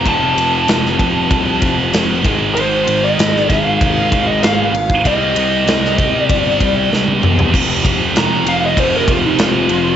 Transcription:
Already playing: tonewheel organ F3 C4 G4
0.04 picked electric bass F1, distorted electric guitar F2 C3 F3, kick, ride
0.08 lead electric guitar A5
0.36 picked electric bass F1, ride
0.68 picked electric bass F1, snare, ride
0.86 snare
0.99 picked electric bass F1, kick, ride
1.30 picked electric bass C2, kick, ride
1.62 picked electric bass F1, kick, ride
1.93 picked electric bass F1, snare, ride
2.23 picked electric bass G#1, distorted electric guitar G#2 D#3 G#3, tonewheel organ G#3 D#4 A#4, kick, ride
2.55 picked electric bass G#1, lead electric guitar C5, ride
2.87 picked electric bass G#1, ride
3.04 lead electric guitar D#5
3.19 picked electric bass G#1, snare, ride
3.36 snare
3.49 picked electric bass G#1, lead electric guitar F5, kick, snare, ride
3.81 picked electric bass G#1, kick, ride
4.12 picked electric bass G#1, kick, ride
4.27 lead electric guitar D#5
4.41 picked electric bass G#1, distorted electric guitar G#2 D#3 G#3, lead electric guitar F5, snare, ride
4.73 picked electric bass G#1, ride
4.90 kick
5.03 picked electric bass C2, distorted electric guitar C3 G3 C4, tonewheel organ C4 G4 D#5, lead electric guitar D#5, kick, ride
5.35 picked electric bass C2, ride
5.66 picked electric bass C2, snare, ride
5.85 snare
5.98 picked electric bass C2, kick, ride
6.22 lead electric guitar D5
6.29 picked electric bass G1, kick, ride
6.61 picked electric bass C2, kick, ride
6.92 picked electric bass C2, snare
7.08 high tom
7.20 picked electric bass E2, distorted electric guitar C3 G3 C4, mid tom
7.39 floor tom
7.51 picked electric bass F1, distorted electric guitar F2 C3 F3, tonewheel organ F3 C4 G4, kick, crash
7.84 picked electric bass F1, kick, ride
8.15 picked electric bass F1, lead electric guitar A#5, snare, ride
8.44 picked electric bass F1, ride
8.49 lead electric guitar F5
8.66 lead electric guitar D#5
8.77 picked electric bass F1, lead electric guitar C5, kick, ride
8.97 lead electric guitar A#4
9.08 picked electric bass F1, lead electric guitar F4, kick, ride
9.26 lead electric guitar D#4
9.38 picked electric bass F1, lead electric guitar F4, snare, ride
9.68 picked electric bass F1, distorted electric guitar C3 F3, ride
9.72 distorted electric guitar F2

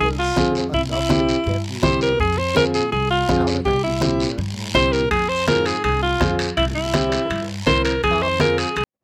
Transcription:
0.00 upright bass C2, alto saxophone G#4, high conga, long guiro
0.19 alto saxophone F4
0.36 upright bass F2, upright piano C4 F4 G#4, bombo low, bombo rim, high conga, short guiro
0.55 short guiro
0.73 upright bass C2, alto saxophone E4, bombo low, high conga, long guiro
0.92 alto saxophone E4
1.09 upright piano C4 E4 G4, bombo rim, high conga, short guiro
1.29 short guiro
1.46 upright bass G2, high conga, long guiro
1.82 upright bass C2, upright piano C4 E4 G4, alto saxophone C5, bombo low, bombo rim, high conga, short guiro
2.01 alto saxophone A#4, short guiro
2.20 upright bass F2, alto saxophone G#4, bombo low, high conga, long guiro
2.38 alto saxophone C5
2.56 upright piano C4 F4 G#4, alto saxophone A#4, bombo rim, high conga, short guiro
2.74 alto saxophone G#4, short guiro
2.92 upright bass C2, alto saxophone G#4, high conga, long guiro
3.10 alto saxophone F4
3.29 upright bass F2, upright piano C4 F4 G#4, bombo low, bombo rim, high conga, short guiro
3.47 short guiro
3.65 upright bass C2, alto saxophone G4, bombo low, high conga, long guiro
3.83 alto saxophone E4
4.01 upright piano C4 E4 G4, bombo rim, high conga, short guiro
4.20 short guiro
4.38 upright bass G2, high conga, long guiro
4.74 upright bass C2, upright piano C4 E4 G4, alto saxophone C5, bombo low, bombo rim, high conga, short guiro
4.92 alto saxophone A#4, short guiro
5.11 upright bass F2, alto saxophone G#4, bombo low, high conga, high timbale, long guiro
5.29 alto saxophone C5
5.47 upright piano C4 F4 G#4, alto saxophone A#4, bombo rim, high conga, high timbale, short guiro
5.66 alto saxophone G#4, high timbale, short guiro
5.84 upright bass C2, alto saxophone G#4, high conga, high timbale, long guiro
6.02 alto saxophone F4
6.20 upright bass F2, upright piano C4 F4 G#4, bombo low, bombo rim, high conga, high timbale, short guiro
6.39 high timbale, short guiro
6.57 upright bass C2, alto saxophone E4, bombo low, high conga, high timbale, long guiro
6.75 alto saxophone E4
6.94 upright piano C4 E4 G4, bombo rim, high conga, high timbale, short guiro
7.12 high timbale, short guiro
7.30 upright bass G2, high conga, high timbale, long guiro
7.66 upright bass C2, upright piano C4 E4 A#4, alto saxophone C5, bombo low, bombo rim, high conga, high timbale, short guiro
7.85 alto saxophone A#4, high timbale, short guiro
8.03 upright bass F2, alto saxophone G#4, bombo low, high conga, high timbale, long guiro
8.22 alto saxophone C5, bombo rim
8.39 upright piano C4 F4 G#4, alto saxophone A#4, bombo rim, high conga, high timbale, short guiro
8.58 alto saxophone G#4, high timbale, short guiro
8.76 upright bass C2, alto saxophone G#4, high conga, high timbale, long guiro

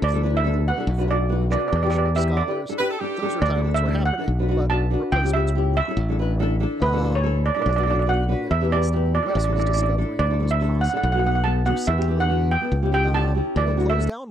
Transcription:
0.02 fingered electric bass D2, steel pan D5
0.13 nylon-string guitar D4 E4 A4
0.23 nylon-string guitar D4 E4 B4
0.37 steel pan E5
0.44 nylon-string guitar D4 E4 A4
0.68 steel pan F#5
0.77 nylon-string guitar D4 E4 A4
0.87 fingered electric bass B1
0.98 nylon-string guitar D4 F#4 B4
1.07 nylon-string guitar D4 F#4 A4, steel pan D5
1.29 nylon-string guitar D4 F#4 B4
1.50 nylon-string guitar D4 F#4 B4, steel pan D5
1.60 steel pan D5
1.68 steel pan D5
1.73 fingered electric bass E2, steel pan D5
1.83 nylon-string guitar E4 G4 B4, steel pan D5
1.90 nylon-string guitar E4 G4 B4, steel pan D5
1.98 steel pan D5
2.06 steel pan D5
2.14 nylon-string guitar E4 G4 B4, steel pan E5
2.37 steel pan D5
2.47 nylon-string guitar E4 G4 B4
2.69 nylon-string guitar D4 E4 A4
2.78 nylon-string guitar D4 E4 G4, horn section B4
2.90 horn section A4
3.00 nylon-string guitar D4 E4 A4, horn section G4
3.21 nylon-string guitar D4 E4 A4
3.42 fingered electric bass D2, steel pan D5
3.54 nylon-string guitar D4 E4 A4
3.63 nylon-string guitar D4 E4 A4
3.74 steel pan E5
3.85 nylon-string guitar D4 E4 A4
4.05 steel pan F#5
4.18 nylon-string guitar D4 E4 A4
4.28 fingered electric bass B1
4.39 nylon-string guitar D4 F#4 B4
4.48 nylon-string guitar D4 F#4 B4
4.70 nylon-string guitar D4 F#4 B4, steel pan A5
4.90 nylon-string guitar D4 F#4 B4
5.12 fingered electric bass C#2, steel pan G5
5.23 nylon-string guitar C#4 E4 G4
5.33 nylon-string guitar C#4 E4 G4, steel pan E5
5.55 nylon-string guitar C#4 E4 G4
5.77 steel pan E5
5.87 nylon-string guitar C#4 E4 A4
5.97 fingered electric bass A1
6.09 nylon-string guitar D4 E4 A4
6.19 nylon-string guitar D4 E4 B4
6.39 nylon-string guitar D4 E4 A4
6.60 nylon-string guitar D4 E4 A4
6.82 fingered electric bass D2, steel pan B4
6.93 nylon-string guitar D4 E4 A4
7.02 nylon-string guitar D4 E4 A4
7.15 steel pan C#5
7.23 nylon-string guitar D4 E4 A4
7.46 steel pan D5
7.54 nylon-string guitar D4 E4 A4, steel pan D5
7.62 steel pan D5
7.66 fingered electric bass B1, steel pan D5
7.76 nylon-string guitar D4 F#4 B4, steel pan D5
7.83 nylon-string guitar D4 F#4 A4, steel pan D5
7.91 steel pan D5
7.99 steel pan D5
8.06 nylon-string guitar D4 F#4 B4, steel pan F#5
8.28 nylon-string guitar D4 F#4 B4
8.51 fingered electric bass E2, steel pan E5
8.61 nylon-string guitar E4 G4 B4
8.71 nylon-string guitar E4 G4 B4, steel pan D5
8.93 nylon-string guitar E4 G4 B4
9.15 steel pan D5
9.23 nylon-string guitar E4 G4 A4, steel pan D5
9.30 steel pan D5
9.35 fingered electric bass A1, steel pan D5
9.44 nylon-string guitar D4 E4 A4, steel pan D5
9.53 nylon-string guitar D4 E4 A4, steel pan D5
9.59 steel pan D5
9.67 steel pan D5
9.74 nylon-string guitar D4 E4 A4, steel pan D5
9.83 steel pan D5
9.98 nylon-string guitar D4 E4 A4
10.19 fingered electric bass D2, steel pan D5
10.30 nylon-string guitar D4 E4 A4
10.39 nylon-string guitar D4 E4 A4
10.51 steel pan E5
10.61 nylon-string guitar D4 E4 A4
10.81 steel pan F#5
10.90 nylon-string guitar D4 E4, steel pan F#5
10.94 nylon-string guitar A4, steel pan F#5
11.03 fingered electric bass B1, steel pan F#5
11.12 nylon-string guitar B3 D#4 F#4, steel pan F#5
11.19 nylon-string guitar B3, steel pan F#5
11.24 nylon-string guitar D#4 F#4, steel pan F#5
11.35 steel pan F#5
11.44 nylon-string guitar B3 D#4 A4, steel pan A5
11.66 nylon-string guitar B3 D#4 F#4, steel pan F#5
11.87 fingered electric bass E2, steel pan E5
11.98 nylon-string guitar B3 E4 G4
12.07 nylon-string guitar B3 E4 G4
12.20 steel pan F#5
12.28 nylon-string guitar B3 E4 F#4
12.51 steel pan G5
12.61 nylon-string guitar B3 E4 A4
12.72 fingered electric bass C#2
12.82 nylon-string guitar C#4 E4 G4
12.91 nylon-string guitar C#4 E4 G4, steel pan G5
13.13 nylon-string guitar C#4 E4 G4, steel pan A5
13.34 nylon-string guitar C#4 E4 G4
13.56 fingered electric bass D2, steel pan D5
13.67 nylon-string guitar D4 E4 A4
13.77 nylon-string guitar D4 E4 F#4
13.90 steel pan E5
13.98 nylon-string guitar D4 E4 A4

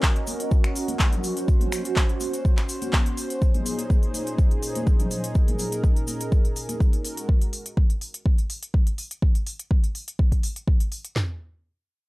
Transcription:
Already playing: ambient pad C#4 F#4 D#5 G#5, analog synth pad C#4 F#4 A#4
0.03 kick, clap, cabasa
0.16 closed hi-hat
0.27 open hi-hat, high conga, cabasa
0.40 closed hi-hat, cabasa
0.51 kick, cabasa
0.64 finger snap, closed hi-hat
0.76 open hi-hat, cabasa
0.88 closed hi-hat, high conga, cabasa
0.99 kick, clap, cabasa
1.12 closed hi-hat, low conga
1.24 analog synth pad C5, open hi-hat, cabasa
1.37 closed hi-hat, cabasa
1.48 kick, cabasa
1.60 closed hi-hat, high conga, low conga
1.72 finger snap, open hi-hat, cabasa
1.85 closed hi-hat, cabasa
1.96 kick, clap, cabasa
2.09 closed hi-hat
2.20 open hi-hat, high conga, cabasa
2.34 closed hi-hat, cabasa
2.45 kick, cabasa
2.57 finger snap, clap, closed hi-hat
2.69 open hi-hat, cabasa
2.82 closed hi-hat, high conga, cabasa
2.93 kick, clap, cabasa
3.06 closed hi-hat
3.17 open hi-hat, cabasa
3.30 closed hi-hat, cabasa
3.42 analog synth pad A#2 D#4 G#4, kick, cabasa
3.54 closed hi-hat, high conga, low conga
3.66 open hi-hat, cabasa
3.79 closed hi-hat, cabasa
3.90 kick, cabasa
4.03 closed hi-hat
4.14 open hi-hat, high conga, cabasa
4.27 closed hi-hat, cabasa
4.38 kick, cabasa
4.51 closed hi-hat
4.63 open hi-hat, cabasa
4.75 closed hi-hat, high conga, cabasa
4.87 kick, cabasa
5.00 closed hi-hat, low conga
5.11 open hi-hat, cabasa
5.24 closed hi-hat, cabasa
5.35 analog synth pad A#4, kick, cabasa
5.48 closed hi-hat, high conga, low conga
5.59 open hi-hat, cabasa
5.72 closed hi-hat, cabasa
5.84 kick, cabasa
5.96 closed hi-hat
6.07 open hi-hat, high conga, cabasa
6.20 closed hi-hat, cabasa
6.32 kick, cabasa
6.45 closed hi-hat
6.56 open hi-hat, cabasa
6.69 closed hi-hat, high conga, cabasa
6.80 kick, cabasa
6.93 closed hi-hat
7.05 analog synth pad G#3 F#4 A#4, open hi-hat, cabasa
7.17 closed hi-hat, cabasa
7.29 kick
7.42 closed hi-hat
7.53 open hi-hat
7.66 closed hi-hat
7.77 kick
7.90 closed hi-hat
8.01 open hi-hat
8.14 closed hi-hat
8.26 kick
8.38 closed hi-hat
8.50 open hi-hat
8.63 closed hi-hat
8.74 kick
8.87 closed hi-hat
8.98 open hi-hat
9.11 closed hi-hat
9.22 kick
9.35 closed hi-hat
9.47 open hi-hat
9.59 closed hi-hat
9.71 kick
9.84 closed hi-hat
9.95 open hi-hat
10.08 closed hi-hat
10.19 kick
10.32 kick, closed hi-hat
10.43 open hi-hat
10.56 closed hi-hat
10.67 kick
10.80 closed hi-hat
10.92 open hi-hat
11.05 closed hi-hat
11.16 snare, clap, floor tom

